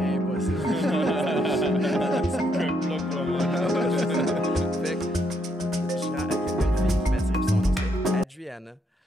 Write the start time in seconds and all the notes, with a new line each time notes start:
Already playing: F#3 G#3 C4 D#4 G#4
0.07 shaker
0.20 shaker
0.35 F#3, djembe slap, shaker
0.48 djembe bass, shaker
0.65 C4, djembe slap, shaker
0.78 F#3, shaker
0.94 D#4
1.06 F#3 G#3 C4 D#4 G#4, djembe slap, shaker
1.23 shaker
1.35 F#3 G#3 C4 D#4 G#4, shaker
1.52 F#4, djembe slap
1.65 F#3, djembe tone, shaker
1.81 shaker
1.92 F3 G#3 C4 D#4 F4 G#4, shaker
2.11 F3, shaker
2.23 djembe tone, djembe bass, shaker
2.40 C4, shaker
2.53 F3, shaker
2.69 D#4, djembe slap
2.81 F3, shaker
2.99 djembe slap, shaker
3.11 shaker
3.27 F4, djembe tone
3.38 F3 G#3 C4 D#4 G#4, djembe slap, shaker
3.57 shaker
3.67 F3 G#3 C4 D#4 G#4, shaker
3.85 F3
3.98 shaker
4.14 C4, shaker
4.25 F3 G#3 C4 D#4, shaker
4.29 G#4
4.44 D#4, shaker
4.55 F3, djembe slap, djembe tone, djembe bass, shaker
4.73 shaker
4.86 shaker
5.01 F4, djembe slap, shaker
5.14 F3, djembe bass, shaker
5.30 djembe slap, shaker
5.44 shaker
5.60 F3, djembe tone, shaker
5.72 F3, djembe slap, shaker
5.89 C5, shaker
6.02 D#4, shaker
6.17 D#4, djembe slap, djembe tone, shaker
6.30 F3 G#3 C4 D#4 G#4, djembe tone, shaker
6.46 djembe tone, shaker
6.58 G#1 F#3 G#3 C4 D#4 G#4, kick, shaker
6.77 F#3, shaker
6.88 djembe slap, djembe tone, djembe bass, shaker
7.05 G#1 C4, shaker
7.18 F#3, kick, shaker
7.34 D#4, djembe slap
7.47 G#2 F#3, shaker
7.63 F#1, djembe slap, shaker
7.76 finger snap, kick, shaker
7.93 F#4, djembe tone
8.04 F#3 G#3 C4 D#4 G#4, djembe slap, shaker